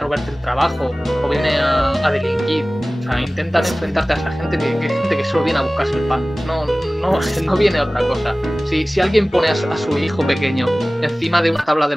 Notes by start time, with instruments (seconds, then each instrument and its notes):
0.01 tonewheel organ A#1
0.15 tonewheel organ B1, snare, hi-hat pedal, ride
0.60 tonewheel organ D#2 A3 C4 E4 G4 B4, ride
0.91 tonewheel organ G#3 B3 D#4 F#4 A#4
1.04 tonewheel organ C#2, alto saxophone B4, snare, hi-hat pedal, ride
1.34 hollow-body jazz guitar G#3 B3 F#4 A#4, alto saxophone D#5, ride
1.48 tonewheel organ D#2, snare, ride
1.79 alto saxophone C#5, kick
1.92 tonewheel organ F#2, alto saxophone D#5, snare, hi-hat pedal, ride
2.23 alto saxophone A#4
2.36 tonewheel organ G#2, hollow-body jazz guitar G#3 B3 F#4 A#4, ride
2.81 tonewheel organ B2, snare, hi-hat pedal, ride
3.11 tonewheel organ G#3 B3 D#4 F#4 A#4, kick, ride
3.26 tonewheel organ F#2, ride
3.55 tonewheel organ G#3 B3 D#4 F#4 G#4, hollow-body jazz guitar G#3 B3 F#4 A#4
3.70 tonewheel organ E2, snare, hi-hat pedal, ride
3.86 tonewheel organ D#2
4.00 tonewheel organ B1, kick, ride
4.14 tonewheel organ D#2, hollow-body jazz guitar D#3 A#3 C#4 G4, ride
4.43 tonewheel organ G3 A#3 C#4 D#4 A#4
4.58 tonewheel organ A#2, alto saxophone A#4, snare, hi-hat pedal, ride
4.89 alto saxophone C#5, ride
5.03 tonewheel organ G2, ride
5.33 hollow-body jazz guitar D#3 A#3 C#4 G4, alto saxophone B4
5.48 tonewheel organ D#2, alto saxophone C#5, snare, hi-hat pedal, ride
5.80 alto saxophone G#4
5.92 tonewheel organ C#2, hollow-body jazz guitar E3 B3 D#4, ride
6.36 tonewheel organ B1, snare, hi-hat pedal, ride
6.68 alto saxophone B4
6.81 tonewheel organ D#2, alto saxophone G#4, ride
7.11 hollow-body jazz guitar E3 B3 D#4
7.25 tonewheel organ C#2, snare, hi-hat pedal, ride
7.55 tonewheel organ F#3 A#3 B3 D#4 G#4, snare, ride
7.69 tonewheel organ G#1, ride
8.00 alto saxophone B4
8.13 tonewheel organ B1, alto saxophone G#4, snare, hi-hat pedal, ride
8.43 hollow-body jazz guitar E3 B3 D#4, ride
8.57 tonewheel organ C#2, ride
9.02 tonewheel organ D#2, snare, hi-hat pedal, ride
9.32 tonewheel organ D#2 G#3 B3 D#4 F#4 A#4, alto saxophone B4
9.46 tonewheel organ G#2, hollow-body jazz guitar G#3 B3 F#4, alto saxophone G#4, ride
9.50 hollow-body jazz guitar A#4
9.77 tonewheel organ G#2
9.90 tonewheel organ F#2, snare, hi-hat pedal, ride
10.20 hollow-body jazz guitar D#3 C#4 G4 A#4, tonewheel organ A#3 C#4 D#4 G4 A#4, ride
10.34 tonewheel organ G2, ride
10.66 alto saxophone B4
10.78 tonewheel organ A#2, snare, hi-hat pedal, ride
10.82 alto saxophone A#4
11.09 ride
11.23 tonewheel organ G#2, ride